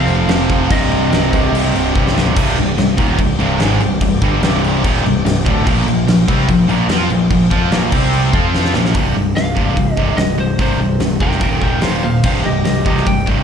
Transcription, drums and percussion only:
0.08 crash medium
0.29 snare loud
0.29 crash medium
0.50 kick medium
0.50 crash medium
0.70 kick loud
0.70 crash loud
0.92 crash medium
1.12 snare loud
1.12 crash medium
1.33 kick loud
1.33 crash medium
1.55 crash medium
1.75 crash medium
1.96 kick medium
2.07 snare medium
2.18 snare loud
2.26 floor tom medium
2.37 kick loud
2.37 crash loud
2.37 crash medium
2.58 crash medium
2.78 snare loud
2.78 crash medium
2.98 kick loud
2.98 crash medium
3.19 kick loud
3.19 crash medium
3.40 crash medium
3.60 snare loud
3.60 crash medium
3.80 crash medium
4.01 kick loud
4.01 crash medium
4.22 kick loud
4.22 crash medium
4.43 snare loud
4.43 crash medium
4.64 crash medium
4.84 kick loud
4.84 crash medium
5.06 crash medium
5.26 snare loud
5.26 crash medium
5.46 kick loud
5.46 crash medium
5.67 kick loud
5.67 crash loud
5.88 crash medium
6.08 snare loud
6.08 crash medium
6.28 kick loud
6.28 crash medium
6.48 kick loud
6.48 crash medium
6.69 crash medium
6.89 snare loud
6.89 crash medium
7.10 crash medium
7.30 kick loud
7.30 crash medium
7.51 kick loud
7.51 crash medium
7.72 snare loud
7.72 crash medium
7.92 kick loud
7.92 crash loud
8.13 crash medium
8.33 kick loud
8.33 crash medium
8.54 snare medium
8.65 snare medium
8.74 snare medium
8.85 snare medium
8.94 kick loud
8.94 open hi-hat medium
9.36 snare medium
9.36 open hi-hat soft
9.57 kick medium
9.77 kick medium
9.77 open hi-hat soft
9.97 kick medium
10.17 snare loud
10.17 open hi-hat medium
10.59 kick loud
10.59 open hi-hat medium
11.00 snare medium
11.00 open hi-hat medium
11.20 kick medium
11.31 snare soft
11.41 kick loud
11.41 open hi-hat medium
11.61 kick medium
11.81 snare loud
11.81 open hi-hat medium
12.23 kick loud
12.23 crash loud
12.65 snare loud
12.65 open hi-hat medium
12.86 kick medium
12.97 snare soft
13.06 kick loud
13.06 open hi-hat medium
13.27 kick medium

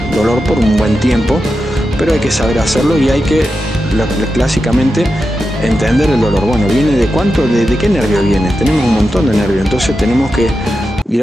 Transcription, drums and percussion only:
0.12 snare loud
0.12 china medium
0.46 kick medium
0.62 kick medium
0.77 kick loud
0.77 china medium
1.11 kick medium
1.28 kick medium
1.44 snare loud
1.44 china medium
1.77 kick loud
1.93 kick medium
2.10 kick loud
2.10 china medium
2.43 kick medium
2.59 kick medium
2.76 snare loud
2.76 china medium
3.09 kick medium
3.25 kick medium
3.42 kick loud
3.42 crash loud
3.42 china medium
3.75 kick loud
3.91 kick medium
4.10 snare loud
4.10 china medium
4.40 kick loud
4.57 kick medium
4.73 kick loud
4.73 china medium
5.06 kick medium
5.22 kick medium
5.40 snare loud
5.40 china medium
5.71 kick medium
5.88 kick medium
6.04 kick loud
6.04 china medium
6.37 kick medium
6.53 kick loud
6.69 snare loud
6.69 china medium
7.02 kick medium
7.19 kick medium
7.33 kick loud
7.33 china medium
7.68 kick medium
7.84 kick medium
8.00 snare loud
8.00 china medium
8.34 kick medium
8.50 kick medium
8.66 kick loud
8.66 crash loud
8.66 china medium
9.00 kick medium
9.17 kick medium
9.33 snare loud
9.33 china medium
9.66 kick loud
9.83 kick medium
9.99 kick loud
9.99 china medium
10.32 kick medium
10.49 kick medium
10.66 snare loud
10.66 china medium
10.98 kick medium

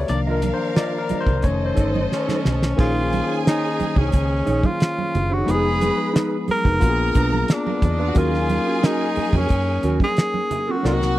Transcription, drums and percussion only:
0.08 closed hi-hat medium
0.08 muted conga soft
0.42 closed hi-hat medium
0.42 high conga medium
0.76 snare loud
0.76 closed hi-hat medium
0.76 muted conga soft
1.09 closed hi-hat medium
1.09 muted conga soft
1.09 high conga medium
1.27 kick medium
1.27 low conga medium
1.42 kick medium
1.42 closed hi-hat medium
1.77 kick medium
1.77 closed hi-hat medium
1.95 high conga medium
2.12 snare medium
2.12 muted conga soft
2.29 snare medium
2.29 high conga medium
2.45 snare medium
2.45 muted conga soft
2.45 low conga medium
2.63 snare medium
2.79 kick loud
2.79 crash medium
3.13 closed hi-hat medium
3.13 muted conga soft
3.13 high conga medium
3.47 snare loud
3.47 closed hi-hat medium
3.47 muted conga soft
3.80 closed hi-hat medium
3.80 muted conga soft
3.80 high conga medium
3.96 kick medium
3.96 low conga medium
4.12 kick loud
4.12 closed hi-hat medium
4.12 muted conga soft
4.47 closed hi-hat medium
4.47 muted conga soft
4.63 kick medium
4.63 high conga medium
4.80 snare loud
4.80 closed hi-hat medium
4.98 high conga medium
5.15 closed hi-hat medium
5.15 muted conga soft
5.15 low conga medium
5.48 closed hi-hat medium
5.48 muted conga soft
5.81 closed hi-hat medium
5.81 high conga medium
6.16 snare loud
6.16 closed hi-hat medium
6.16 muted conga soft
6.48 open hi-hat medium
6.48 muted conga soft
6.48 high conga medium
6.65 kick medium
6.65 low conga medium
6.81 kick loud
6.81 closed hi-hat medium
6.81 muted conga soft
7.14 kick medium
7.14 closed hi-hat medium
7.14 muted conga soft
7.33 high conga medium
7.48 snare loud
7.48 closed hi-hat medium
7.48 muted conga soft
7.67 high conga medium
7.82 kick medium
7.82 closed hi-hat medium
7.82 muted conga soft
7.82 low conga medium
8.15 kick loud
8.15 closed hi-hat medium
8.15 muted conga soft
8.34 snare soft
8.49 closed hi-hat medium
8.49 high conga medium
8.83 snare loud
8.83 closed hi-hat medium
9.16 open hi-hat soft
9.16 high conga medium
9.33 kick medium
9.33 low conga medium
9.49 kick medium
9.49 closed hi-hat medium
9.49 muted conga soft
9.83 closed hi-hat medium
10.00 kick medium
10.00 high conga medium
10.17 snare loud
10.17 closed hi-hat medium
10.34 high conga medium
10.51 closed hi-hat medium
10.51 low conga medium
10.84 snare medium
10.84 muted conga soft
11.02 snare soft

